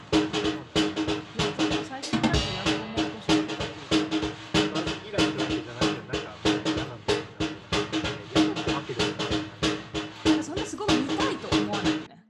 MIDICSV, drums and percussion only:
0, 0, Header, 1, 2, 480
1, 0, Start_track
1, 0, Tempo, 316456
1, 1626, Time_signature, 4, 2, 24, 8
1, 18300, End_track
2, 0, Start_track
2, 0, Title_t, "Drums"
2, 189, Note_on_c, 9, 36, 23
2, 190, Note_on_c, 9, 38, 72
2, 190, Note_on_c, 9, 44, 67
2, 340, Note_off_c, 9, 36, 0
2, 342, Note_off_c, 9, 38, 0
2, 342, Note_off_c, 9, 44, 0
2, 499, Note_on_c, 9, 38, 44
2, 651, Note_off_c, 9, 38, 0
2, 665, Note_on_c, 9, 25, 43
2, 665, Note_on_c, 9, 38, 44
2, 667, Note_on_c, 9, 36, 18
2, 816, Note_off_c, 9, 38, 0
2, 819, Note_off_c, 9, 36, 0
2, 1145, Note_on_c, 9, 38, 71
2, 1145, Note_on_c, 9, 44, 69
2, 1147, Note_on_c, 9, 36, 24
2, 1297, Note_off_c, 9, 38, 0
2, 1297, Note_off_c, 9, 44, 0
2, 1298, Note_off_c, 9, 36, 0
2, 1457, Note_on_c, 9, 38, 45
2, 1609, Note_off_c, 9, 38, 0
2, 1629, Note_on_c, 9, 36, 19
2, 1631, Note_off_c, 9, 25, 0
2, 1631, Note_on_c, 9, 25, 52
2, 1631, Note_on_c, 9, 38, 47
2, 1780, Note_off_c, 9, 36, 0
2, 1783, Note_off_c, 9, 38, 0
2, 2105, Note_on_c, 9, 38, 70
2, 2105, Note_on_c, 9, 44, 58
2, 2107, Note_on_c, 9, 36, 24
2, 2256, Note_off_c, 9, 38, 0
2, 2256, Note_off_c, 9, 44, 0
2, 2258, Note_off_c, 9, 36, 0
2, 2408, Note_on_c, 9, 38, 50
2, 2559, Note_off_c, 9, 38, 0
2, 2584, Note_off_c, 9, 25, 0
2, 2584, Note_on_c, 9, 25, 48
2, 2584, Note_on_c, 9, 36, 21
2, 2584, Note_on_c, 9, 38, 47
2, 2735, Note_off_c, 9, 36, 0
2, 2735, Note_off_c, 9, 38, 0
2, 3068, Note_on_c, 9, 44, 58
2, 3219, Note_off_c, 9, 44, 0
2, 3227, Note_on_c, 9, 47, 62
2, 3379, Note_off_c, 9, 47, 0
2, 3387, Note_on_c, 9, 47, 82
2, 3539, Note_off_c, 9, 47, 0
2, 3541, Note_on_c, 9, 36, 69
2, 3542, Note_off_c, 9, 25, 0
2, 3542, Note_on_c, 9, 25, 45
2, 3542, Note_on_c, 9, 38, 40
2, 3542, Note_on_c, 9, 49, 71
2, 3693, Note_off_c, 9, 36, 0
2, 3694, Note_off_c, 9, 38, 0
2, 3694, Note_off_c, 9, 49, 0
2, 4021, Note_on_c, 9, 36, 22
2, 4028, Note_on_c, 9, 38, 68
2, 4028, Note_on_c, 9, 44, 57
2, 4173, Note_off_c, 9, 36, 0
2, 4180, Note_off_c, 9, 38, 0
2, 4180, Note_off_c, 9, 44, 0
2, 4499, Note_on_c, 9, 36, 20
2, 4502, Note_off_c, 9, 25, 0
2, 4502, Note_on_c, 9, 25, 43
2, 4502, Note_on_c, 9, 38, 43
2, 4651, Note_off_c, 9, 36, 0
2, 4654, Note_off_c, 9, 38, 0
2, 4978, Note_on_c, 9, 36, 22
2, 4987, Note_on_c, 9, 38, 73
2, 4987, Note_on_c, 9, 44, 67
2, 5130, Note_off_c, 9, 36, 0
2, 5138, Note_off_c, 9, 38, 0
2, 5138, Note_off_c, 9, 44, 0
2, 5280, Note_on_c, 9, 38, 36
2, 5431, Note_off_c, 9, 38, 0
2, 5454, Note_on_c, 9, 36, 19
2, 5456, Note_off_c, 9, 25, 0
2, 5456, Note_on_c, 9, 25, 45
2, 5456, Note_on_c, 9, 38, 40
2, 5606, Note_off_c, 9, 36, 0
2, 5608, Note_off_c, 9, 38, 0
2, 5932, Note_on_c, 9, 36, 17
2, 5935, Note_on_c, 9, 38, 59
2, 5935, Note_on_c, 9, 44, 55
2, 6084, Note_off_c, 9, 36, 0
2, 6086, Note_off_c, 9, 38, 0
2, 6086, Note_off_c, 9, 44, 0
2, 6233, Note_on_c, 9, 38, 39
2, 6385, Note_off_c, 9, 38, 0
2, 6399, Note_off_c, 9, 25, 0
2, 6399, Note_on_c, 9, 25, 53
2, 6399, Note_on_c, 9, 38, 41
2, 6408, Note_on_c, 9, 36, 23
2, 6550, Note_off_c, 9, 38, 0
2, 6560, Note_off_c, 9, 36, 0
2, 6890, Note_on_c, 9, 38, 77
2, 6890, Note_on_c, 9, 44, 71
2, 6892, Note_on_c, 9, 36, 29
2, 7041, Note_off_c, 9, 38, 0
2, 7041, Note_off_c, 9, 44, 0
2, 7044, Note_off_c, 9, 36, 0
2, 7197, Note_on_c, 9, 38, 36
2, 7349, Note_off_c, 9, 38, 0
2, 7375, Note_on_c, 9, 36, 21
2, 7377, Note_off_c, 9, 25, 0
2, 7377, Note_on_c, 9, 25, 41
2, 7377, Note_on_c, 9, 38, 40
2, 7527, Note_off_c, 9, 36, 0
2, 7528, Note_off_c, 9, 38, 0
2, 7855, Note_on_c, 9, 36, 21
2, 7856, Note_on_c, 9, 38, 66
2, 7856, Note_on_c, 9, 44, 55
2, 8006, Note_off_c, 9, 36, 0
2, 8008, Note_off_c, 9, 38, 0
2, 8008, Note_off_c, 9, 44, 0
2, 8161, Note_on_c, 9, 38, 38
2, 8313, Note_off_c, 9, 38, 0
2, 8331, Note_off_c, 9, 25, 0
2, 8331, Note_on_c, 9, 25, 48
2, 8331, Note_on_c, 9, 38, 37
2, 8334, Note_on_c, 9, 36, 22
2, 8483, Note_off_c, 9, 38, 0
2, 8485, Note_off_c, 9, 36, 0
2, 8815, Note_on_c, 9, 38, 74
2, 8815, Note_on_c, 9, 44, 58
2, 8816, Note_on_c, 9, 36, 24
2, 8967, Note_off_c, 9, 38, 0
2, 8967, Note_off_c, 9, 44, 0
2, 8968, Note_off_c, 9, 36, 0
2, 9298, Note_off_c, 9, 25, 0
2, 9298, Note_on_c, 9, 25, 42
2, 9298, Note_on_c, 9, 38, 45
2, 9299, Note_on_c, 9, 36, 19
2, 9450, Note_off_c, 9, 36, 0
2, 9450, Note_off_c, 9, 38, 0
2, 9780, Note_on_c, 9, 36, 20
2, 9784, Note_on_c, 9, 38, 63
2, 9784, Note_on_c, 9, 44, 53
2, 9932, Note_off_c, 9, 36, 0
2, 9936, Note_off_c, 9, 38, 0
2, 9936, Note_off_c, 9, 44, 0
2, 10089, Note_on_c, 9, 38, 40
2, 10241, Note_off_c, 9, 38, 0
2, 10259, Note_on_c, 9, 36, 22
2, 10264, Note_off_c, 9, 25, 0
2, 10264, Note_on_c, 9, 25, 40
2, 10264, Note_on_c, 9, 38, 38
2, 10411, Note_off_c, 9, 36, 0
2, 10416, Note_off_c, 9, 38, 0
2, 10741, Note_on_c, 9, 36, 19
2, 10744, Note_on_c, 9, 38, 78
2, 10744, Note_on_c, 9, 44, 66
2, 10893, Note_off_c, 9, 36, 0
2, 10896, Note_off_c, 9, 38, 0
2, 10896, Note_off_c, 9, 44, 0
2, 11226, Note_off_c, 9, 25, 0
2, 11226, Note_on_c, 9, 25, 45
2, 11226, Note_on_c, 9, 36, 20
2, 11226, Note_on_c, 9, 38, 39
2, 11377, Note_off_c, 9, 36, 0
2, 11377, Note_off_c, 9, 38, 0
2, 11709, Note_on_c, 9, 36, 26
2, 11716, Note_on_c, 9, 38, 66
2, 11716, Note_on_c, 9, 44, 59
2, 11861, Note_off_c, 9, 36, 0
2, 11867, Note_off_c, 9, 38, 0
2, 11867, Note_off_c, 9, 44, 0
2, 12019, Note_on_c, 9, 38, 44
2, 12170, Note_off_c, 9, 38, 0
2, 12187, Note_on_c, 9, 36, 20
2, 12194, Note_off_c, 9, 25, 0
2, 12194, Note_on_c, 9, 25, 43
2, 12194, Note_on_c, 9, 38, 45
2, 12339, Note_off_c, 9, 36, 0
2, 12345, Note_off_c, 9, 38, 0
2, 12671, Note_on_c, 9, 36, 20
2, 12673, Note_on_c, 9, 38, 75
2, 12673, Note_on_c, 9, 44, 73
2, 12823, Note_off_c, 9, 36, 0
2, 12825, Note_off_c, 9, 38, 0
2, 12825, Note_off_c, 9, 44, 0
2, 12978, Note_on_c, 9, 38, 35
2, 13130, Note_off_c, 9, 38, 0
2, 13152, Note_off_c, 9, 25, 0
2, 13152, Note_on_c, 9, 25, 45
2, 13152, Note_on_c, 9, 36, 25
2, 13152, Note_on_c, 9, 38, 43
2, 13303, Note_off_c, 9, 36, 0
2, 13304, Note_off_c, 9, 38, 0
2, 13632, Note_on_c, 9, 36, 18
2, 13638, Note_on_c, 9, 38, 67
2, 13638, Note_on_c, 9, 44, 61
2, 13784, Note_off_c, 9, 36, 0
2, 13789, Note_off_c, 9, 38, 0
2, 13789, Note_off_c, 9, 44, 0
2, 13937, Note_on_c, 9, 38, 42
2, 14089, Note_off_c, 9, 38, 0
2, 14112, Note_on_c, 9, 36, 24
2, 14116, Note_off_c, 9, 25, 0
2, 14116, Note_on_c, 9, 25, 45
2, 14116, Note_on_c, 9, 38, 43
2, 14264, Note_off_c, 9, 36, 0
2, 14268, Note_off_c, 9, 38, 0
2, 14592, Note_on_c, 9, 36, 27
2, 14601, Note_on_c, 9, 38, 69
2, 14601, Note_on_c, 9, 44, 58
2, 14744, Note_off_c, 9, 36, 0
2, 14753, Note_off_c, 9, 38, 0
2, 14753, Note_off_c, 9, 44, 0
2, 15070, Note_on_c, 9, 36, 19
2, 15082, Note_off_c, 9, 25, 0
2, 15082, Note_on_c, 9, 25, 50
2, 15082, Note_on_c, 9, 38, 41
2, 15222, Note_off_c, 9, 36, 0
2, 15234, Note_off_c, 9, 38, 0
2, 15549, Note_on_c, 9, 36, 24
2, 15553, Note_on_c, 9, 38, 70
2, 15553, Note_on_c, 9, 44, 59
2, 15701, Note_off_c, 9, 36, 0
2, 15704, Note_off_c, 9, 38, 0
2, 15704, Note_off_c, 9, 44, 0
2, 16026, Note_off_c, 9, 25, 0
2, 16026, Note_on_c, 9, 25, 45
2, 16026, Note_on_c, 9, 36, 22
2, 16026, Note_on_c, 9, 38, 41
2, 16178, Note_off_c, 9, 36, 0
2, 16178, Note_off_c, 9, 38, 0
2, 16505, Note_on_c, 9, 36, 24
2, 16507, Note_on_c, 9, 38, 83
2, 16507, Note_on_c, 9, 44, 61
2, 16657, Note_off_c, 9, 36, 0
2, 16659, Note_off_c, 9, 38, 0
2, 16659, Note_off_c, 9, 44, 0
2, 16814, Note_on_c, 9, 38, 40
2, 16966, Note_off_c, 9, 38, 0
2, 16980, Note_off_c, 9, 25, 0
2, 16980, Note_on_c, 9, 25, 46
2, 16980, Note_on_c, 9, 38, 40
2, 16983, Note_on_c, 9, 36, 17
2, 17132, Note_off_c, 9, 38, 0
2, 17135, Note_off_c, 9, 36, 0
2, 17467, Note_on_c, 9, 36, 29
2, 17469, Note_on_c, 9, 38, 73
2, 17469, Note_on_c, 9, 44, 48
2, 17619, Note_off_c, 9, 36, 0
2, 17620, Note_off_c, 9, 38, 0
2, 17620, Note_off_c, 9, 44, 0
2, 17786, Note_on_c, 9, 38, 41
2, 17938, Note_off_c, 9, 38, 0
2, 17954, Note_on_c, 9, 36, 19
2, 17963, Note_off_c, 9, 25, 0
2, 17963, Note_on_c, 9, 25, 43
2, 17963, Note_on_c, 9, 38, 47
2, 18106, Note_off_c, 9, 36, 0
2, 18115, Note_off_c, 9, 38, 0
2, 18300, Note_off_c, 9, 25, 0
2, 18300, End_track
0, 0, End_of_file